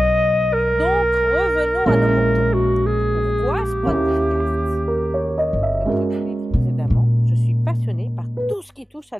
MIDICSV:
0, 0, Header, 1, 4, 480
1, 0, Start_track
1, 0, Key_signature, 5, "minor"
1, 0, Tempo, 996678
1, 899, Time_signature, 4, 2, 24, 8
1, 4115, End_track
2, 0, Start_track
2, 0, Title_t, "Clarinet"
2, 0, Program_c, 0, 71
2, 0, Note_on_c, 0, 75, 86
2, 258, Note_on_c, 0, 70, 78
2, 266, Note_off_c, 0, 75, 0
2, 896, Note_off_c, 0, 70, 0
2, 899, Note_on_c, 0, 70, 69
2, 1221, Note_on_c, 0, 66, 57
2, 1228, Note_off_c, 0, 70, 0
2, 1378, Note_on_c, 0, 68, 67
2, 1385, Note_off_c, 0, 66, 0
2, 1698, Note_on_c, 0, 67, 62
2, 1705, Note_off_c, 0, 68, 0
2, 2661, Note_off_c, 0, 67, 0
2, 4115, End_track
3, 0, Start_track
3, 0, Title_t, "Grand piano"
3, 0, Program_c, 1, 0
3, 0, Control_c, 1, 64, 127
3, 0, Note_on_c, 1, 59, 40
3, 0, Note_on_c, 1, 61, 37
3, 0, Note_on_c, 1, 66, 38
3, 0, Note_on_c, 1, 68, 44
3, 893, Note_off_c, 1, 61, 0
3, 896, Note_on_c, 1, 58, 40
3, 900, Note_on_c, 1, 61, 37
3, 902, Note_on_c, 1, 56, 47
3, 902, Note_on_c, 1, 64, 37
3, 903, Note_off_c, 1, 59, 0
3, 904, Note_off_c, 1, 66, 0
3, 905, Control_c, 1, 64, 0
3, 906, Note_off_c, 1, 68, 0
3, 984, Control_c, 1, 64, 127
3, 1837, Note_off_c, 1, 58, 0
3, 1844, Note_on_c, 1, 58, 38
3, 1850, Note_off_c, 1, 61, 0
3, 1857, Note_on_c, 1, 61, 36
3, 1861, Note_off_c, 1, 56, 0
3, 1861, Note_off_c, 1, 64, 0
3, 1865, Control_c, 1, 64, 0
3, 1879, Note_on_c, 1, 64, 37
3, 1890, Note_on_c, 1, 67, 41
3, 1949, Control_c, 1, 64, 127
3, 2349, Note_on_c, 1, 70, 34
3, 2475, Note_on_c, 1, 73, 30
3, 2567, Note_off_c, 1, 70, 0
3, 2590, Note_on_c, 1, 75, 34
3, 2673, Note_off_c, 1, 73, 0
3, 2710, Note_on_c, 1, 76, 37
3, 2738, Note_off_c, 1, 75, 0
3, 2817, Note_on_c, 1, 56, 28
3, 2818, Note_off_c, 1, 58, 0
3, 2818, Note_off_c, 1, 61, 0
3, 2825, Note_on_c, 1, 61, 27
3, 2830, Note_on_c, 1, 66, 26
3, 2833, Control_c, 1, 64, 0
3, 2836, Note_off_c, 1, 64, 0
3, 2838, Note_on_c, 1, 70, 30
3, 2842, Note_off_c, 1, 67, 0
3, 2876, Note_off_c, 1, 76, 0
3, 2928, Control_c, 1, 64, 127
3, 4030, Note_on_c, 1, 71, 33
3, 4115, Note_off_c, 1, 56, 0
3, 4115, Note_off_c, 1, 61, 0
3, 4115, Note_off_c, 1, 66, 0
3, 4115, Note_off_c, 1, 70, 0
3, 4115, Note_off_c, 1, 71, 0
3, 4115, End_track
4, 0, Start_track
4, 0, Title_t, "Upright bass"
4, 0, Program_c, 2, 32
4, 0, Note_on_c, 2, 35, 61
4, 880, Note_off_c, 2, 35, 0
4, 897, Note_on_c, 2, 34, 61
4, 1839, Note_off_c, 2, 34, 0
4, 1863, Note_on_c, 2, 39, 57
4, 2642, Note_off_c, 2, 39, 0
4, 2663, Note_on_c, 2, 31, 43
4, 2816, Note_off_c, 2, 31, 0
4, 3148, Note_on_c, 2, 47, 47
4, 3305, Note_off_c, 2, 47, 0
4, 3324, Note_on_c, 2, 46, 45
4, 4091, Note_off_c, 2, 46, 0
4, 4115, End_track
0, 0, End_of_file